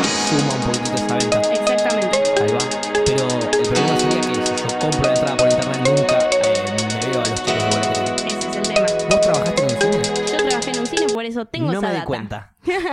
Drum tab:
CC |x---------------|----------------|----------------|----------------|
HH |xxxxxxxxxxxxxxxx|xxxxxxxxxxxxxxxx|xxxxxxxxxxxxxxxx|xxxxxxxxxxxxxxxx|

CC |----------------|----------------|
HH |xxxxxxxxxxxxxxxx|xxxxxxxxxxxxxxxx|